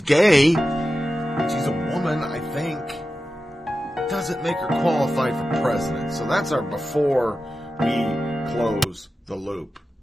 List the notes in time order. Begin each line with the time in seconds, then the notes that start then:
0.55 D#3 A#3 C#4 F#4 F5
1.37 D#3 A#3 C#4 F#4 F5
3.67 G#5
3.97 A#4 F#5
4.49 C#5 A#5
4.69 D#3 A#3 C#4 G4 F5
5.51 D#3 A#3 C#4 G4 F5
7.79 D#3 A#3 C#4 G4 F5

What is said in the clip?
gay and she's a woman, I think, doesn't make her qualified for president. So that's our before we close the loop.